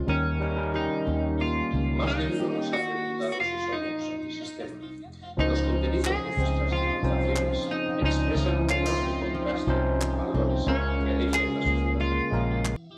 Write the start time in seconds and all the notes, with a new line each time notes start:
Already playing: G#3 C4 F4
0.07 D#2 D#3 G3 C#4 D#4 A#4
0.40 G3 C#4 D#4 A#4
0.56 G3 C#4 D#4 A#4
0.74 D#4 G4
1.07 D#2 C#4
1.40 A#3 F4
1.73 C#2 C#4
2.07 A#3 D#4
2.40 G4
2.73 F#4
3.32 F#4
3.40 F4
3.72 D#4
5.37 C#2 C#3 F3 C#4 D#4 C5
5.72 F3
6.04 D#4 G#4, clap
6.37 C#2 C4
6.71 F3 F4
7.03 C2 F3 C4 C#4 D#4 C5
7.36 F3, clap
7.71 C4 D#4
8.01 C#2 F3 C#4 D#4 C5
8.05 D#4
8.35 C#2 F3
8.69 C#4 F4, clap
8.86 D#4
9.02 C4
9.35 F3
9.67 C2 F3 C4 C#4 D#4 C5
10.01 F3, clap
10.34 C2 C4
10.66 C#2 C#3 G#3 C#4 F4 A#4
11.01 G#3
11.34 F4 G#4, clap
11.65 C#2 A#3
12.00 G#3 F4
12.31 A#1 G#3 A#3 C#4 F4 A#4
12.65 G#3, clap